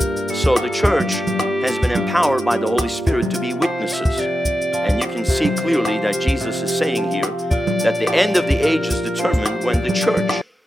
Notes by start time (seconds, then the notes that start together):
Already playing: G2 G3 A#3 D4 F4 G4 A#4 D5 A5
0.01 kick, shaker
0.17 shaker
0.28 G3 A4, shaker
0.44 kick, shaker
0.56 A#3 F4, snare, shaker
0.73 shaker
0.84 G2 G4, kick, shaker
1.00 low conga, shaker
1.12 D4 G4, shaker
1.27 low conga, shaker
1.39 G3, snare, shaker
1.67 A4, shaker
1.83 kick, shaker
1.95 G2 F4, low conga, shaker
2.23 shaker
2.38 shaker
2.51 G3 F4, shaker
2.67 shaker
2.78 A#3, kick, snare, shaker
2.94 shaker
3.06 C3 F3, kick, shaker
3.22 low conga, shaker
3.34 F4, shaker
3.44 G4
3.49 C4, shaker
3.62 F3 C5, snare, shaker
3.89 G4 E5, shaker
4.05 kick, shaker
4.17 C3 D5, shaker
4.45 F5, kick, shaker
4.62 shaker
4.72 F3 F4, shaker
4.89 kick, shaker
5.02 C4 C5, snare, shaker
5.17 shaker
5.28 C3 G4, kick, shaker
5.45 low conga, shaker
5.57 F4, shaker
5.73 shaker
5.85 F3, snare, shaker
6.13 F4 G4, shaker
6.28 kick, shaker
6.40 C3, shaker
6.68 G4, shaker
6.83 shaker
6.96 F3, shaker
7.11 shaker
7.23 C4, snare, shaker
7.39 shaker
7.51 A#2 F4 D5, kick, shaker
7.67 low conga, shaker
7.73 D4
7.79 D4, shaker
7.95 shaker
8.07 F3 G4, snare, shaker
8.12 A#4
8.34 A#4 D5, shaker
8.51 kick, shaker
8.62 A#2 A#4, shaker
8.91 F4 A#4, kick, shaker
9.06 shaker
9.18 F3 C5, shaker
9.33 kick, shaker
9.46 A#3 G4, snare, shaker
9.61 shaker
9.73 A#2 D5, kick, shaker
9.89 low conga, shaker
10.01 D4, shaker
10.17 low conga, shaker
10.29 F3 F4, snare, shaker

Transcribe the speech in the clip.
So the church has been empowered by the Holy Spirit to be witnesses. And you can see clearly that Jesus is saying here that the end of the age is determined when the church